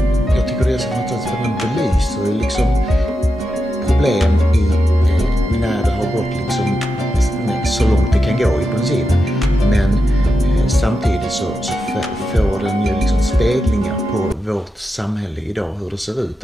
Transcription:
Already playing: analog synth bass G1, nylon-string guitar C3 A#3 F4 D5, ambient pad C3 G3 A#3 D4 F4, grand piano D5, synth texture C6
0.14 cabasa
0.27 analog synth bass G#1, nylon-string guitar G#3 F#4 A#4, ambient pad G#3 C#4 F#4, grand piano D#5, kick, high bongo, cabasa
0.32 nylon-string guitar C#5
0.46 high conga
0.61 kick, high bongo, cabasa
0.78 nylon-string guitar G#3 F#4 A#4 C#5, cabasa
0.91 grand piano F#5, high conga, cabasa
1.12 high bongo, cabasa
1.25 nylon-string guitar G#3 F#4 A#4 F5, grand piano G#5, cabasa
1.44 high bongo, high conga, low conga, cabasa, claves
1.57 grand piano G#5, clap, cabasa
1.75 nylon-string guitar G#3 F#4 A#4 C#5, cabasa
1.90 analog synth bass F#1, nylon-string guitar G#3 F#4 A#4 C#5, kick, high bongo, cabasa
2.10 high conga, cabasa
2.25 high bongo, cabasa
2.40 nylon-string guitar G#3 F#4 A#4 C#5, kick, cabasa, claves
2.55 analog synth bass G#1, grand piano F#5, cabasa, claves
2.59 high conga
2.75 high bongo, cabasa
2.88 analog synth bass G#1, nylon-string guitar G#3 F#4 A#4 C#5, grand piano D#5, kick, cabasa
3.08 high bongo, high conga
3.23 kick, cabasa
3.38 nylon-string guitar G#3 F#4 A#4 C#5, cabasa
3.48 grand piano D#5
3.53 grand piano C#5, high bongo, high conga, cabasa
3.73 cabasa
3.87 analog synth bass C#2, nylon-string guitar G#3 F#4 A#4 F5, high bongo, cabasa
4.06 high conga, low conga, cabasa, claves
4.20 analog synth bass D#2, grand piano A#4, clap, cabasa
4.37 nylon-string guitar G#3 F#4 A#4 C#5, high bongo, cabasa
4.54 kick, cabasa, claves
4.69 nylon-string guitar G#3 F#4 A#4 C#5, high bongo, high conga, cabasa
4.87 cabasa
5.02 nylon-string guitar G#3 F#4 A#4 C#5, kick, cabasa
5.17 analog synth bass D#1, nylon-string guitar G#3 F#4 A#4 D#5, high bongo, high conga, cabasa
5.37 cabasa
5.50 analog synth bass C2, nylon-string guitar C3 A#3 F4 D5, ambient pad C3 G3 A#3 D4 F4, kick, cabasa
5.69 high conga
5.84 grand piano F5, kick, high bongo, cabasa
6.00 nylon-string guitar C3 A#3 F4 D5, cabasa
6.16 high bongo, high conga, cabasa
6.35 cabasa
6.48 nylon-string guitar C3 A#3 F4 F5, grand piano G5, cabasa
6.66 high bongo, high conga, low conga, cabasa, claves
6.82 clap, cabasa
6.98 nylon-string guitar C3 A#3 F4 D5, high bongo, cabasa
7.13 analog synth bass A#1, nylon-string guitar C3 A#3 F4 D5, kick, cabasa
7.32 high conga, cabasa
7.48 grand piano G5, high bongo, cabasa
7.63 nylon-string guitar C3 A#3 F4 D5, kick, cabasa, claves
7.79 analog synth bass C2, high bongo, high conga, cabasa, claves
7.97 cabasa
8.11 analog synth bass C2, nylon-string guitar C3 A#3 F4 D5, grand piano E5, kick, cabasa
8.30 high bongo, high conga
8.45 grand piano D5, kick, cabasa
8.61 nylon-string guitar C3 A#3 F4 D5, high bongo, cabasa
8.77 high conga, cabasa
8.94 cabasa
9.09 analog synth bass F2, nylon-string guitar C3 A#3 F4 F5, high bongo, cabasa
9.27 high conga, low conga, cabasa, claves
9.42 analog synth bass G1, clap, high bongo, cabasa
9.58 nylon-string guitar C3 A#3 F4 D5, cabasa
9.74 nylon-string guitar C3 A#3 F4 D5, kick, cabasa, claves
9.92 high bongo, high conga, cabasa
10.07 cabasa
10.24 nylon-string guitar C3 A#3 F4 D5, kick, high bongo, cabasa
10.40 analog synth bass G1, high conga, cabasa
10.57 cabasa
10.71 analog synth bass G#1, nylon-string guitar G#3 F#4 A#4 C#5, ambient pad G#3 C#4 F#4, kick, high bongo, cabasa
10.90 high conga
11.03 grand piano F5, kick, high bongo, cabasa
11.20 nylon-string guitar G#3 F#4 A#4 C#5, cabasa
11.38 high conga, cabasa
11.54 high bongo, cabasa
11.68 nylon-string guitar G#3 F#4 A#4, grand piano F#5, cabasa
11.72 nylon-string guitar F#5
11.88 high bongo, high conga, low conga, cabasa, claves
12.03 clap, cabasa
12.19 nylon-string guitar G#3 F#4 A#4 C#5, cabasa
12.34 analog synth bass F#1, nylon-string guitar G#3 F#4 A#4 C#5, kick, high bongo, cabasa
12.53 high conga, cabasa
12.65 grand piano F#5, high bongo, cabasa
12.84 nylon-string guitar G#3 F#4 A#4 C#5, kick, cabasa, claves
13.01 analog synth bass G#1, high conga, cabasa, claves
13.18 high bongo, cabasa
13.30 analog synth bass G#1, nylon-string guitar G#3 F#4 A#4, grand piano C#5, kick, cabasa
13.36 nylon-string guitar C#5
13.51 high bongo, high conga, cabasa
13.66 kick, cabasa
13.81 nylon-string guitar G#3 F#4 A#4 C#5, cabasa
13.98 high bongo, high conga, cabasa
14.16 cabasa

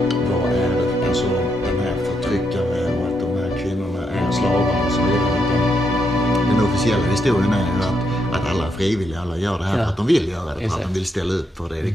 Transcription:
Already playing: grand piano B1 B3 D4 F#4, timpani B2, harp B2 B3 D4 F#4, cello section B2, french horn section G#3 D4, viola section B3, violin section B4, flute B4
0.44 double bass section B1, french horn section F#3, grand piano B3 D4 F#4, violin section D5
1.03 double bass section B1, grand piano B3 D4 F#4, violin section D5
1.63 double bass section B1, grand piano F#2, violin section D5
2.24 double bass section B1, grand piano B3 D4 F#4, violin section D5
2.87 double bass section B1, grand piano B3 D4 F#4, violin section D5
3.50 double bass section B1, grand piano B3 D4 F#4, violin section D5
4.13 double bass section B1, grand piano B1, timpani B2, harp B2, french horn section F#3 D4, viola section B3, cello section B3, violin section B4 D5, flute B5
4.20 timpani B2, grand piano B2, harp B3
4.26 timpani B2, grand piano B3, harp D4
4.32 timpani B2, grand piano D4, harp F#4
4.38 timpani B2, harp D5
4.43 timpani B2, grand piano F#4
4.50 timpani B2, grand piano D5
4.58 timpani B2
4.65 timpani B2
4.71 timpani B2
4.78 timpani B2
4.84 timpani B2
4.90 timpani B2
4.96 timpani B2
5.02 timpani B2
5.09 timpani B2
5.14 timpani B2
5.21 timpani B2
5.27 timpani B2
5.34 timpani B2
5.40 timpani B2
5.46 timpani B2
5.53 timpani B2
5.59 timpani B2
5.65 timpani B2
5.71 timpani B2
5.78 timpani B2
5.85 timpani B2
5.91 timpani B2
5.97 timpani B2
6.04 timpani B2
6.10 timpani B2
6.16 timpani B2
6.22 timpani B2
6.29 timpani B2
6.36 timpani B2
6.43 timpani B2
6.49 timpani B2
6.56 timpani B2
6.62 timpani B2
6.68 timpani B2
6.74 timpani B2
6.80 timpani B2
6.86 timpani B2
6.92 timpani B2
6.98 timpani B2
7.05 timpani B2
7.11 timpani B2
7.17 timpani B2
7.24 timpani B2
7.30 timpani B2
7.36 timpani B2
7.42 timpani B2
7.48 timpani B2
7.54 timpani B2
7.60 timpani B2
7.66 timpani B2
7.73 timpani B2
7.80 timpani B2
7.86 timpani B2
7.93 timpani B2
7.99 timpani B2
8.05 timpani B2
8.11 timpani B2
8.17 timpani B2
8.23 timpani B2
8.30 timpani B2
8.36 timpani B2
8.42 timpani B2

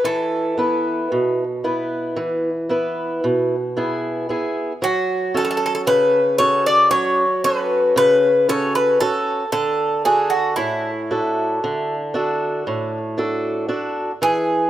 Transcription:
0.04 steel-string acoustic guitar E3, bouzouki A4
0.58 steel-string acoustic guitar B3 E4 B4
1.12 steel-string acoustic guitar B2
1.64 steel-string acoustic guitar B3 E4 B4
2.16 steel-string acoustic guitar E3
2.69 steel-string acoustic guitar B3 E4 B4
3.24 steel-string acoustic guitar B2
3.77 steel-string acoustic guitar B3 E4 G#4
4.29 steel-string acoustic guitar B3 E4 G#4
4.82 steel-string acoustic guitar F#3, bouzouki F#4
5.34 steel-string acoustic guitar C#4 F#4 A4, bouzouki A4
5.45 bouzouki A4
5.51 bouzouki A4
5.57 bouzouki A4
5.66 bouzouki A4
5.75 bouzouki A4
5.87 steel-string acoustic guitar C#3, bouzouki B4
6.38 steel-string acoustic guitar C#4 F#4 A4, bouzouki C#5
6.66 bouzouki D5
6.91 steel-string acoustic guitar F#3, bouzouki C#5
7.44 steel-string acoustic guitar C#4 F#4 A4, bouzouki B4
7.96 steel-string acoustic guitar C#3, bouzouki B4
8.49 steel-string acoustic guitar C#4 F#4 A4, bouzouki C#5
8.75 bouzouki B4
9.00 steel-string acoustic guitar C#4 F#4 A4, bouzouki A4
9.52 steel-string acoustic guitar D3, bouzouki A4
10.05 steel-string acoustic guitar D4 F#4 A4, bouzouki G#4
10.30 bouzouki F#4
10.56 steel-string acoustic guitar A2, bouzouki E4
11.11 steel-string acoustic guitar D4 F#4 A4
11.64 steel-string acoustic guitar D3
12.14 steel-string acoustic guitar D4 F#4 A4
12.67 steel-string acoustic guitar A2
13.18 steel-string acoustic guitar D4 F#4 A4
13.69 steel-string acoustic guitar D4 F#4 A4
14.22 steel-string acoustic guitar E3, bouzouki G#4

